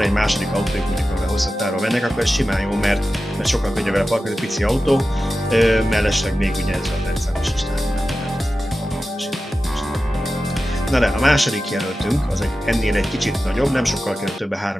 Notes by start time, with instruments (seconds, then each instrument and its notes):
Already playing: slap bass D2, analog synth pad G#3 G5, ambient pad F4 C5 G5
0.05 grand piano D4 G4 G#4 C5, analog synth pad C5, kick, open hi-hat, tambourine
0.24 slap bass F1, open hi-hat, tambourine
0.36 cross-stick, open hi-hat, tambourine
0.55 open hi-hat, tambourine
0.67 wobble bass F1, snare, open hi-hat, tambourine
0.86 open hi-hat, tambourine
0.97 wobble bass C2, grand piano D4 G4 G#4 F5, kick, open hi-hat, tambourine
1.17 cross-stick, open hi-hat, tambourine
1.29 open hi-hat, tambourine
1.48 open hi-hat, tambourine
1.59 open hi-hat, tambourine
1.78 open hi-hat, tambourine
1.91 snare, open hi-hat, tambourine
2.10 slap bass A#1, open hi-hat, tambourine
2.21 kick, open hi-hat, tambourine
2.28 open hi-hat
2.32 open hi-hat
2.41 wobble bass F2, open hi-hat, tambourine
2.52 wobble bass G1, analog synth pad G3 F4 A#4, grand piano D4 F4 G4 A#4, ambient pad G4, kick, open hi-hat, tambourine
2.72 open hi-hat, tambourine
2.83 cross-stick, open hi-hat, tambourine
3.02 open hi-hat, tambourine
3.13 slap bass G1, ambient pad D5, snare, open hi-hat, tambourine
3.33 open hi-hat, tambourine
3.45 grand piano D4 F4 G4 D5, kick, open hi-hat, tambourine
3.65 cross-stick, open hi-hat, tambourine
3.76 slap bass A#1, open hi-hat, tambourine
3.95 slap bass G1, open hi-hat, tambourine
4.07 open hi-hat, tambourine
4.26 open hi-hat, tambourine
4.37 snare, open hi-hat, tambourine
4.57 kick, open hi-hat, tambourine
4.69 slap bass F1, open hi-hat, tambourine
4.88 open hi-hat, tambourine
5.00 grand piano D4 F4 G4 A#4, kick, open hi-hat, tambourine
5.19 slap bass G1, open hi-hat, tambourine
5.22 open hi-hat
5.25 open hi-hat
5.28 cross-stick, open hi-hat, tambourine
5.31 open hi-hat
5.40 open hi-hat
5.45 open hi-hat
5.50 open hi-hat, tambourine
5.61 wobble bass G1, snare, open hi-hat, tambourine
5.81 open hi-hat, tambourine
5.92 wobble bass D2, grand piano D4 F4 G4 D5, kick, open hi-hat, tambourine
6.11 slap bass G1, cross-stick, open hi-hat, tambourine
6.23 kick, open hi-hat, tambourine
6.43 wobble bass G1, open hi-hat, tambourine
6.55 open hi-hat, tambourine
6.74 slap bass G1, grand piano D4 F4 G4 A#4, open hi-hat, tambourine
6.85 wobble bass G1, snare, open hi-hat, tambourine
7.05 wobble bass F1, open hi-hat, tambourine
7.16 kick, open hi-hat, tambourine
7.35 wobble bass D2, grand piano D4 F4 G4 D5, open hi-hat, tambourine
7.47 wobble bass F1, analog synth pad G#3 D5 G5, grand piano D4 G4 G#4 C5, ambient pad F4, kick, open hi-hat, tambourine
7.67 open hi-hat, tambourine
7.77 cross-stick, open hi-hat, tambourine
7.94 ambient pad C5, open hi-hat, tambourine
8.08 slap bass F1, snare, open hi-hat, tambourine
8.29 open hi-hat, tambourine
8.40 grand piano D4 G4 G#4 F5, kick, open hi-hat, tambourine
8.59 cross-stick, open hi-hat, tambourine
8.71 slap bass G#1, open hi-hat, tambourine
8.90 slap bass F1, open hi-hat, tambourine
9.02 open hi-hat, tambourine
9.20 open hi-hat, tambourine
9.32 snare, open hi-hat, tambourine
9.52 kick, open hi-hat, tambourine
9.64 slap bass D2, open hi-hat, tambourine
9.83 open hi-hat, tambourine
9.95 grand piano D4 G4 G#4 C5, kick, open hi-hat, tambourine
10.14 slap bass F1, open hi-hat, tambourine
10.25 cross-stick, open hi-hat, tambourine
10.45 open hi-hat, tambourine
10.57 wobble bass F1, snare, open hi-hat, tambourine
10.75 open hi-hat, tambourine
10.87 wobble bass C2, grand piano D4 G4 G#4 F5, kick, open hi-hat, tambourine
11.07 cross-stick, open hi-hat, tambourine
11.18 open hi-hat, tambourine
11.38 open hi-hat, tambourine
11.48 open hi-hat, tambourine
11.68 open hi-hat, tambourine
11.79 snare, open hi-hat, tambourine
11.99 slap bass A#1, open hi-hat, tambourine
12.10 kick, open hi-hat, tambourine
12.30 wobble bass F2, open hi-hat, tambourine
12.42 wobble bass G1, analog synth pad G3 F4 A#4, grand piano D4 F4 G4 A#4, ambient pad G4, kick, open hi-hat, tambourine
12.61 open hi-hat, tambourine
12.73 ambient pad D5, cross-stick, open hi-hat, tambourine
12.92 open hi-hat, tambourine
13.04 slap bass G1, snare, open hi-hat, tambourine
13.23 open hi-hat, tambourine
13.34 grand piano D4 F4 G4 D5, kick, open hi-hat, tambourine
13.54 cross-stick, tambourine
13.65 slap bass A#1, open hi-hat, tambourine
13.85 slap bass G1, open hi-hat, tambourine
13.96 open hi-hat, tambourine
14.16 open hi-hat, tambourine
14.28 snare, open hi-hat, tambourine